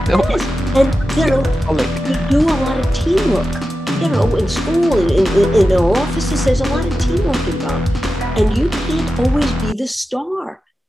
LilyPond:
<<
  \new Staff \with { instrumentName = "Synth drone" } { \time 4/4 \key c \lydian \tempo 4 = 173 << { d''1~ | d''1~ | d''1 | b'1~ |
b'1~ | b'1~ | b'1 | } \\ { <e b>1~ | <e b>1~ | <e b>1~ | <e b>1~ |
<e b>1~ | <e b>1~ | <e b>1 | } >> }
  \new Staff \with { instrumentName = "Synth stab" } { \time 4/4 \key c \lydian <b e' b'>16 r2. <b e' b'>8 r16 | <b e' b'>8 r2. <b e' b'>8 | <b e' b'>16 r2. r8. | <b e' b'>8 r2. <b e' b'>8 |
<b e' b'>16 r2. <b e' b'>8 r16 | <b e' b'>8 r2. <b e' b'>8 | r1 | }
  \new Staff \with { instrumentName = "Detuned saw bass" } { \clef bass \time 4/4 \key c \lydian e,,4. fis,,4 r4. | e,,4. r8 e,,8 r8 e,,4~ | e,,4. e,,8 r2 | e,,4. r8 e,,8 r8 e,,4~ |
e,,4. fis,,4 r4. | e,,4. r8 e,,8 r8 e,,4~ | e,,4. e,,8 e,,8 e,,4. | }
  \new Staff \with { instrumentName = "Wobble bass" } { \clef bass \time 4/4 \key c \lydian r2 r8 e,,4. | r1 | r1 | r1 |
r2 r8 e,,4. | r1 | r1 | }
  \new DrumStaff \with { instrumentName = "Drums" } \drummode { \time 4/4 <hh bd>16 hh16 <hh bd>8 <hh sn>16 sn16 hh16 <hh sn>16 hh16 hh16 <hh bd>8 <hh sn>16 sn16 hh8 | <hh bd>16 hh16 <hh bd>8 <hh sn>8 hh16 <hh sn>16 hh8 <hh bd>16 sn16 <hh sn>8 hh8 | <hh bd>16 hh16 <hh bd>8 <hh sn>16 sn16 hh16 hh16 hh16 <hh sn>16 hh8 <hh sn tommh>16 <sn tommh>16 hh16 <sn toml>16 | <hh bd>16 hh16 <hh bd>8 <hh sn>8 hh16 <hh sn>16 hh8 <hh bd>16 sn16 <hh sn>8 hh8 |
<hh bd>16 hh16 <hh bd>8 <hh sn>16 sn16 hh16 hh16 hh16 <hh sn>16 <hh bd>8 <hh sn>16 sn16 hh16 sn16 | <hh bd>16 hh16 <hh bd>8 <hh sn>8 hh16 <hh sn>16 hh8 <hh bd>16 sn16 <hh sn>8 hh8 | <hh bd>16 hh16 <hh bd>8 <hh sn>16 sn16 hh16 <hh sn>16 hh16 hh16 <hh bd>8 <hh sn>16 sn16 hh8 | }
>>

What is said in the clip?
yes. And, you know, we do a lot of teamwork. Mm-hmm. You know, in school and in, in, in our offices, there's a lot of teamwork involved. And you can't always be the star.